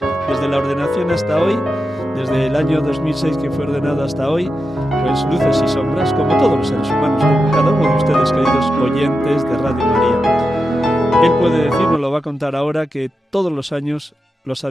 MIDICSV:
0, 0, Header, 1, 2, 480
1, 0, Start_track
1, 0, Key_signature, 4, "minor"
1, 0, Tempo, 531915
1, 30, Time_signature, 4, 2, 24, 8
1, 990, Tempo, 573066
1, 1470, Tempo, 617284
1, 6750, Tempo, 594059
1, 9579, End_track
2, 0, Start_track
2, 0, Title_t, "Grand piano"
2, 0, Program_c, 0, 0
2, 0, Control_c, 0, 64, 127
2, 0, Note_on_c, 0, 42, 42
2, 18, Note_on_c, 0, 73, 69
2, 47, Control_c, 0, 64, 0
2, 166, Control_c, 0, 64, 127
2, 245, Note_off_c, 0, 42, 0
2, 254, Note_on_c, 0, 75, 60
2, 262, Note_off_c, 0, 73, 0
2, 270, Note_on_c, 0, 54, 31
2, 271, Note_on_c, 0, 63, 30
2, 281, Note_on_c, 0, 69, 36
2, 498, Note_off_c, 0, 75, 0
2, 506, Note_on_c, 0, 73, 54
2, 709, Note_off_c, 0, 54, 0
2, 709, Note_off_c, 0, 63, 0
2, 714, Note_off_c, 0, 69, 0
2, 734, Note_on_c, 0, 71, 55
2, 745, Note_off_c, 0, 73, 0
2, 755, Note_on_c, 0, 54, 27
2, 757, Note_on_c, 0, 69, 30
2, 759, Note_on_c, 0, 63, 28
2, 971, Note_off_c, 0, 54, 0
2, 972, Note_off_c, 0, 69, 0
2, 973, Note_off_c, 0, 63, 0
2, 984, Note_off_c, 0, 71, 0
2, 989, Note_on_c, 0, 72, 55
2, 1004, Note_on_c, 0, 44, 39
2, 1006, Control_c, 0, 64, 0
2, 1127, Control_c, 0, 64, 127
2, 1216, Note_on_c, 0, 73, 54
2, 1225, Note_off_c, 0, 72, 0
2, 1226, Note_off_c, 0, 44, 0
2, 1229, Note_on_c, 0, 54, 30
2, 1236, Note_on_c, 0, 60, 29
2, 1238, Note_on_c, 0, 69, 33
2, 1462, Note_on_c, 0, 75, 55
2, 1465, Note_off_c, 0, 73, 0
2, 1675, Note_off_c, 0, 54, 0
2, 1678, Note_off_c, 0, 60, 0
2, 1679, Note_off_c, 0, 69, 0
2, 1712, Note_on_c, 0, 54, 23
2, 1721, Note_on_c, 0, 60, 26
2, 1722, Note_on_c, 0, 69, 24
2, 1926, Note_off_c, 0, 54, 0
2, 1931, Note_off_c, 0, 60, 0
2, 1931, Note_off_c, 0, 69, 0
2, 1932, Note_off_c, 0, 75, 0
2, 1944, Note_on_c, 0, 75, 59
2, 1962, Note_on_c, 0, 37, 38
2, 1964, Control_c, 0, 64, 0
2, 2137, Control_c, 0, 64, 127
2, 2190, Note_off_c, 0, 37, 0
2, 2204, Note_on_c, 0, 52, 27
2, 2207, Note_on_c, 0, 61, 24
2, 2207, Note_on_c, 0, 68, 25
2, 2416, Note_on_c, 0, 73, 40
2, 2426, Note_off_c, 0, 75, 0
2, 2641, Note_off_c, 0, 52, 0
2, 2642, Note_off_c, 0, 61, 0
2, 2642, Note_off_c, 0, 68, 0
2, 2670, Note_on_c, 0, 52, 27
2, 2674, Note_on_c, 0, 61, 24
2, 2675, Note_on_c, 0, 68, 28
2, 2882, Note_off_c, 0, 52, 0
2, 2884, Note_off_c, 0, 61, 0
2, 2885, Note_off_c, 0, 68, 0
2, 2908, Note_on_c, 0, 44, 31
2, 3138, Note_off_c, 0, 44, 0
2, 3141, Note_on_c, 0, 52, 28
2, 3145, Note_on_c, 0, 61, 25
2, 3150, Note_on_c, 0, 68, 28
2, 3380, Note_off_c, 0, 73, 0
2, 3596, Note_off_c, 0, 52, 0
2, 3598, Note_off_c, 0, 61, 0
2, 3600, Note_off_c, 0, 68, 0
2, 3632, Note_on_c, 0, 52, 22
2, 3634, Note_on_c, 0, 61, 22
2, 3634, Note_on_c, 0, 68, 24
2, 3850, Note_off_c, 0, 52, 0
2, 3851, Note_off_c, 0, 61, 0
2, 3851, Note_off_c, 0, 68, 0
2, 3876, Note_on_c, 0, 37, 43
2, 3887, Control_c, 0, 64, 0
2, 3991, Note_on_c, 0, 78, 65
2, 4003, Note_on_c, 0, 56, 38
2, 4003, Note_on_c, 0, 66, 48
2, 4015, Control_c, 0, 64, 127
2, 4115, Note_off_c, 0, 66, 0
2, 4117, Note_off_c, 0, 78, 0
2, 4118, Note_on_c, 0, 80, 52
2, 4123, Note_on_c, 0, 68, 41
2, 4125, Note_on_c, 0, 61, 34
2, 4198, Note_off_c, 0, 56, 0
2, 4250, Note_on_c, 0, 56, 37
2, 4320, Note_off_c, 0, 61, 0
2, 4352, Note_off_c, 0, 68, 0
2, 4366, Note_off_c, 0, 80, 0
2, 4367, Note_on_c, 0, 76, 62
2, 4376, Note_on_c, 0, 64, 50
2, 4376, Note_on_c, 0, 73, 54
2, 4381, Note_on_c, 0, 44, 39
2, 4444, Note_off_c, 0, 56, 0
2, 4491, Note_on_c, 0, 61, 39
2, 4568, Note_off_c, 0, 44, 0
2, 4606, Note_off_c, 0, 64, 0
2, 4617, Note_on_c, 0, 64, 35
2, 4681, Note_off_c, 0, 61, 0
2, 4739, Note_on_c, 0, 61, 36
2, 4803, Note_off_c, 0, 64, 0
2, 4818, Note_off_c, 0, 37, 0
2, 4819, Note_off_c, 0, 73, 0
2, 4837, Note_on_c, 0, 78, 67
2, 4845, Note_on_c, 0, 66, 55
2, 4846, Note_off_c, 0, 76, 0
2, 4851, Note_on_c, 0, 44, 40
2, 4922, Note_off_c, 0, 61, 0
2, 4971, Note_on_c, 0, 56, 32
2, 5038, Note_off_c, 0, 44, 0
2, 5066, Note_off_c, 0, 66, 0
2, 5071, Note_on_c, 0, 80, 73
2, 5078, Note_off_c, 0, 78, 0
2, 5080, Note_on_c, 0, 68, 55
2, 5083, Note_on_c, 0, 76, 60
2, 5086, Note_on_c, 0, 61, 43
2, 5157, Note_off_c, 0, 56, 0
2, 5206, Note_on_c, 0, 56, 40
2, 5274, Note_off_c, 0, 61, 0
2, 5317, Note_on_c, 0, 44, 36
2, 5393, Note_off_c, 0, 56, 0
2, 5430, Note_on_c, 0, 61, 40
2, 5508, Note_off_c, 0, 44, 0
2, 5524, Note_off_c, 0, 68, 0
2, 5525, Note_off_c, 0, 76, 0
2, 5535, Note_on_c, 0, 81, 71
2, 5541, Note_on_c, 0, 69, 53
2, 5546, Note_on_c, 0, 64, 41
2, 5551, Note_off_c, 0, 80, 0
2, 5624, Note_off_c, 0, 61, 0
2, 5665, Note_on_c, 0, 61, 37
2, 5740, Note_off_c, 0, 64, 0
2, 5767, Note_off_c, 0, 69, 0
2, 5775, Note_on_c, 0, 80, 74
2, 5780, Note_on_c, 0, 27, 45
2, 5781, Note_off_c, 0, 81, 0
2, 5787, Note_on_c, 0, 68, 60
2, 5788, Note_off_c, 0, 61, 0
2, 5788, Note_on_c, 0, 75, 55
2, 5790, Note_on_c, 0, 39, 54
2, 5808, Control_c, 0, 64, 0
2, 5921, Note_on_c, 0, 56, 42
2, 5957, Control_c, 0, 64, 127
2, 6009, Note_off_c, 0, 68, 0
2, 6010, Note_off_c, 0, 75, 0
2, 6020, Note_off_c, 0, 80, 0
2, 6024, Note_on_c, 0, 85, 87
2, 6030, Note_on_c, 0, 73, 58
2, 6033, Note_on_c, 0, 60, 43
2, 6105, Note_off_c, 0, 56, 0
2, 6151, Note_on_c, 0, 56, 36
2, 6223, Note_off_c, 0, 60, 0
2, 6253, Note_off_c, 0, 73, 0
2, 6264, Note_on_c, 0, 84, 65
2, 6267, Note_off_c, 0, 85, 0
2, 6272, Note_on_c, 0, 72, 45
2, 6272, Note_on_c, 0, 80, 49
2, 6275, Note_on_c, 0, 51, 40
2, 6343, Note_off_c, 0, 56, 0
2, 6388, Note_on_c, 0, 60, 42
2, 6465, Note_off_c, 0, 51, 0
2, 6495, Note_off_c, 0, 72, 0
2, 6495, Note_off_c, 0, 80, 0
2, 6501, Note_on_c, 0, 87, 83
2, 6508, Note_off_c, 0, 84, 0
2, 6509, Note_on_c, 0, 75, 62
2, 6513, Note_on_c, 0, 66, 39
2, 6582, Note_off_c, 0, 60, 0
2, 6631, Note_on_c, 0, 60, 41
2, 6703, Note_off_c, 0, 66, 0
2, 6714, Note_off_c, 0, 27, 0
2, 6719, Note_off_c, 0, 39, 0
2, 6732, Note_off_c, 0, 75, 0
2, 6744, Note_on_c, 0, 85, 92
2, 6745, Note_off_c, 0, 87, 0
2, 6750, Note_off_c, 0, 60, 0
2, 6755, Note_on_c, 0, 80, 62
2, 6760, Note_on_c, 0, 73, 66
2, 6763, Note_on_c, 0, 40, 57
2, 6765, Control_c, 0, 64, 0
2, 6874, Note_on_c, 0, 56, 35
2, 6940, Control_c, 0, 64, 127
2, 7000, Note_on_c, 0, 61, 44
2, 7067, Note_off_c, 0, 56, 0
2, 7114, Note_on_c, 0, 68, 42
2, 7188, Note_off_c, 0, 61, 0
2, 7236, Note_on_c, 0, 64, 46
2, 7303, Note_off_c, 0, 68, 0
2, 7355, Note_on_c, 0, 68, 48
2, 7423, Note_off_c, 0, 64, 0
2, 7440, Note_off_c, 0, 80, 0
2, 7442, Note_off_c, 0, 73, 0
2, 7466, Note_off_c, 0, 85, 0
2, 7475, Note_on_c, 0, 64, 45
2, 7543, Note_off_c, 0, 68, 0
2, 7598, Note_on_c, 0, 61, 41
2, 7666, Note_off_c, 0, 64, 0
2, 7690, Note_off_c, 0, 40, 0
2, 7716, Note_off_c, 0, 61, 0
2, 7719, Note_on_c, 0, 28, 52
2, 7722, Note_on_c, 0, 40, 58
2, 7730, Control_c, 0, 64, 0
2, 7834, Note_on_c, 0, 81, 77
2, 7842, Note_on_c, 0, 56, 43
2, 7842, Note_on_c, 0, 69, 60
2, 7852, Control_c, 0, 64, 127
2, 7952, Note_off_c, 0, 69, 0
2, 7953, Note_on_c, 0, 83, 65
2, 7955, Note_off_c, 0, 81, 0
2, 7960, Note_on_c, 0, 71, 53
2, 7962, Note_on_c, 0, 59, 47
2, 8032, Note_off_c, 0, 56, 0
2, 8087, Note_on_c, 0, 56, 47
2, 8152, Note_off_c, 0, 59, 0
2, 8182, Note_off_c, 0, 71, 0
2, 8186, Note_on_c, 0, 80, 81
2, 8195, Note_off_c, 0, 83, 0
2, 8198, Note_on_c, 0, 68, 55
2, 8200, Note_on_c, 0, 76, 61
2, 8204, Note_on_c, 0, 47, 44
2, 8274, Note_off_c, 0, 56, 0
2, 8325, Note_on_c, 0, 59, 44
2, 8393, Note_off_c, 0, 47, 0
2, 8434, Note_on_c, 0, 64, 43
2, 8515, Note_off_c, 0, 59, 0
2, 8558, Note_on_c, 0, 59, 53
2, 8630, Note_off_c, 0, 64, 0
2, 8649, Note_off_c, 0, 68, 0
2, 8651, Note_off_c, 0, 76, 0
2, 8656, Note_off_c, 0, 28, 0
2, 8657, Note_off_c, 0, 40, 0
2, 8669, Note_on_c, 0, 81, 88
2, 8676, Note_off_c, 0, 80, 0
2, 8684, Note_on_c, 0, 69, 67
2, 8686, Note_on_c, 0, 47, 48
2, 8752, Note_off_c, 0, 59, 0
2, 8803, Note_on_c, 0, 56, 45
2, 8876, Note_off_c, 0, 47, 0
2, 8901, Note_on_c, 0, 83, 86
2, 8906, Note_off_c, 0, 69, 0
2, 8908, Note_on_c, 0, 71, 69
2, 8909, Note_on_c, 0, 80, 70
2, 8915, Note_off_c, 0, 81, 0
2, 8918, Note_on_c, 0, 59, 49
2, 8993, Note_off_c, 0, 56, 0
2, 9045, Note_on_c, 0, 56, 44
2, 9109, Note_off_c, 0, 59, 0
2, 9155, Note_on_c, 0, 47, 54
2, 9231, Note_off_c, 0, 56, 0
2, 9276, Note_on_c, 0, 59, 50
2, 9345, Note_off_c, 0, 47, 0
2, 9354, Note_off_c, 0, 71, 0
2, 9355, Note_off_c, 0, 80, 0
2, 9381, Note_on_c, 0, 85, 86
2, 9383, Note_off_c, 0, 83, 0
2, 9395, Note_on_c, 0, 73, 65
2, 9400, Note_on_c, 0, 64, 46
2, 9464, Note_off_c, 0, 59, 0
2, 9515, Note_on_c, 0, 59, 49
2, 9579, Note_off_c, 0, 59, 0
2, 9579, Note_off_c, 0, 64, 0
2, 9579, Note_off_c, 0, 73, 0
2, 9579, Note_off_c, 0, 85, 0
2, 9579, End_track
0, 0, End_of_file